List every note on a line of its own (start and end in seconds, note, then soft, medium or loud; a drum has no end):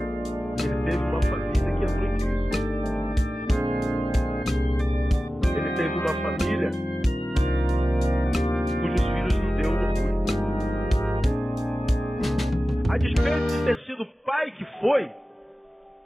0.00 0.58 A#1 medium
0.00 0.53 A#2 soft
0.00 1.53 F3 medium
0.00 0.54 G#3 soft
0.00 1.53 G#3 medium
0.00 0.47 A#3 medium
0.00 1.53 A#3 medium
0.00 0.51 D4 medium
0.00 0.54 D4 soft
0.00 0.48 F4 medium
0.00 0.60 F4 medium
0.00 0.48 G#4 medium
0.00 3.44 D5 medium
0.25 closed hi-hat medium
0.56 1.19 C2 medium
0.56 1.44 A#3 medium
0.56 1.45 D4 soft
0.56 1.52 D4 soft
0.56 1.45 F4 soft
0.56 0.65 G4 soft
0.56 1.52 G#4 soft
0.56 cross-stick medium
0.56 closed hi-hat medium
0.61 1.21 F4 medium
0.61 1.49 G#4 medium
0.91 cross-stick soft
0.91 closed hi-hat soft
1.22 1.52 G1 medium
1.22 2.16 F4 medium
1.22 2.16 G4 medium
1.22 2.24 D5 medium
1.22 kick medium
1.22 closed hi-hat soft
1.52 2.48 F1 medium
1.52 3.47 D#3 medium
1.52 1.98 D#3 soft
1.52 3.46 G3 medium
1.52 2.41 A3 medium
1.52 3.46 A3 medium
1.52 2.41 D4 medium
1.52 2.42 D#4 medium
1.52 2.42 G4 medium
1.52 kick medium
1.52 closed hi-hat medium
1.57 1.99 G3 soft
1.57 1.99 A3 soft
1.57 1.99 C4 soft
1.88 closed hi-hat soft
2.19 2.54 C5 medium
2.19 closed hi-hat medium
2.50 3.13 G1 medium
2.50 3.38 A3 medium
2.50 3.39 D4 soft
2.50 3.39 D#4 soft
2.50 3.45 G4 medium
2.50 3.45 A4 medium
2.50 3.40 A4 medium
2.50 3.53 D5 medium
2.50 closed hi-hat medium
2.54 cross-stick medium
2.83 3.13 D#3 soft
2.83 3.13 G3 soft
2.83 3.13 A3 soft
2.83 3.13 C4 soft
2.83 closed hi-hat soft
3.17 3.47 A1 medium
3.17 kick medium
3.17 closed hi-hat medium
3.48 4.42 A#1 medium
3.48 4.42 A#2 soft
3.48 4.42 D3 soft
3.48 5.42 D3 medium
3.48 4.42 G#3 soft
3.48 5.42 G#3 medium
3.48 4.36 A#3 medium
3.48 5.41 A#3 medium
3.48 4.36 C4 medium
3.48 4.42 C4 soft
3.48 7.33 C4 medium
3.48 4.36 D4 medium
3.48 4.43 F4 medium
3.48 4.43 G#4 medium
3.48 4.37 G#4 medium
3.48 kick medium
3.48 closed hi-hat medium
3.52 4.48 C5 medium
3.82 closed hi-hat soft
4.14 kick medium
4.14 closed hi-hat medium
4.45 5.07 C2 medium
4.45 5.33 A#3 soft
4.45 5.33 C4 soft
4.45 5.34 D4 soft
4.45 4.53 G4 soft
4.45 4.81 C5 medium
4.45 cross-stick medium
4.45 closed hi-hat medium
4.54 5.37 G#4 medium
4.79 5.12 D5 medium
4.79 closed hi-hat soft
5.11 5.41 D2 medium
5.11 5.28 D5 medium
5.11 kick medium
5.11 closed hi-hat medium
5.41 6.36 D#2 medium
5.41 9.27 C3 medium
5.41 6.36 D#3 soft
5.41 6.36 F3 soft
5.41 11.19 F3 medium
5.41 6.29 G3 medium
5.41 6.36 G3 soft
5.41 7.35 G3 medium
5.41 6.30 C4 medium
5.41 6.37 C4 medium
5.41 6.30 D#4 medium
5.41 6.31 F4 medium
5.41 6.36 G4 medium
5.41 6.36 C5 medium
5.41 kick medium
5.41 closed hi-hat medium
5.46 6.37 D#5 medium
5.76 closed hi-hat soft
6.07 closed hi-hat medium
6.38 7.01 F2 medium
6.38 6.68 F3 soft
6.38 7.26 G3 medium
6.38 6.69 G3 soft
6.38 7.26 C4 soft
6.38 6.69 C4 soft
6.38 7.27 D#4 soft
6.38 7.27 F4 medium
6.38 cross-stick medium
6.38 closed hi-hat medium
6.42 6.67 C5 medium
6.65 6.72 B4 medium
6.72 7.03 C5 medium
6.72 closed hi-hat soft
7.04 7.34 A#1 medium
7.04 7.38 A#4 medium
7.04 kick medium
7.04 closed hi-hat soft
7.35 8.30 C2 medium
7.35 9.25 C3 soft
7.35 8.29 C3 soft
7.35 8.29 D#3 medium
7.35 9.26 F3 soft
7.35 9.28 A#3 medium
7.35 8.23 A#3 medium
7.35 8.33 A#3 soft
7.35 9.27 C4 medium
7.35 8.29 C4 medium
7.35 8.23 D4 medium
7.35 8.24 D#4 medium
7.35 8.24 F4 medium
7.35 9.26 D5 soft
7.35 kick medium
7.35 closed hi-hat medium
7.39 8.24 A#4 medium
7.69 closed hi-hat soft
8.01 closed hi-hat medium
8.26 8.33 F#4 medium
8.31 8.94 D2 medium
8.31 9.20 A#3 medium
8.31 9.27 A#3 soft
8.31 9.20 D4 soft
8.31 9.21 D#4 soft
8.31 9.27 F4 soft
8.31 9.21 G4 medium
8.31 cross-stick medium
8.31 closed hi-hat medium
8.36 8.96 G4 medium
8.67 cross-stick soft
8.67 closed hi-hat soft
8.97 9.27 G1 medium
8.97 9.91 G4 medium
8.97 9.91 A#4 medium
8.97 9.99 D#5 medium
8.97 kick medium
8.97 closed hi-hat medium
9.28 10.23 F1 medium
9.28 11.19 F3 soft
9.28 10.16 G#3 medium
9.28 11.20 G#3 soft
9.28 13.13 G#3 medium
9.28 10.17 D#4 medium
9.28 11.22 D#4 medium
9.28 10.28 D#4 soft
9.28 10.17 F4 medium
9.28 11.22 G4 medium
9.28 10.18 G4 medium
9.28 kick medium
9.28 closed hi-hat medium
9.64 closed hi-hat soft
9.96 10.11 C5 medium
9.96 closed hi-hat medium
10.25 10.88 G1 medium
10.25 11.13 G#3 medium
10.25 11.13 D#4 medium
10.25 11.21 D#4 medium
10.25 11.14 F4 soft
10.25 11.14 G4 medium
10.25 11.20 G4 medium
10.25 cross-stick medium
10.25 closed hi-hat medium
10.29 11.28 A#4 medium
10.60 closed hi-hat soft
10.91 11.21 G#1 medium
10.91 kick medium
10.91 closed hi-hat soft
11.22 12.16 A#1 medium
11.22 12.16 A#2 soft
11.22 13.14 D3 medium
11.22 12.19 G#3 soft
11.22 12.10 A#3 medium
11.22 13.14 A#3 medium
11.22 12.10 C4 medium
11.22 12.18 C4 soft
11.22 13.15 C4 medium
11.22 11.31 C#4 soft
11.22 12.20 D4 soft
11.22 12.11 G#4 medium
11.22 12.81 G#4 medium
11.22 kick medium
11.22 closed hi-hat medium
11.31 12.14 D4 medium
11.57 closed hi-hat soft
11.88 kick medium
11.88 closed hi-hat medium
12.19 12.81 C2 medium
12.19 12.49 G#3 soft
12.19 13.06 A#3 medium
12.19 12.49 C4 soft
12.19 13.06 C4 medium
12.19 13.07 D4 medium
12.19 12.50 D4 soft
12.19 13.07 G#4 medium
12.23 snare soft
12.38 snare soft
12.52 high tom medium
12.69 mid tom medium
12.85 13.14 D2 medium
12.85 mid tom medium
13.01 floor tom medium
13.14 13.75 D#2 loud
13.14 13.75 D#3 medium
13.14 13.75 G3 medium
13.14 13.75 A#3 medium
13.14 13.75 D4 medium
13.14 13.23 F4 medium
13.14 13.75 G4 medium
13.14 13.75 A#4 medium
13.14 kick loud
13.14 crash medium
13.18 13.75 D4 medium
13.18 13.75 G4 medium
13.24 13.75 G4 medium
13.49 ride soft
13.49 tambourine medium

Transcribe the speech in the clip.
ele teve uma família que entrou em crise. Ele teve uma família cujos filhos não deu orgulho. A despeito de ter sido pai que foi,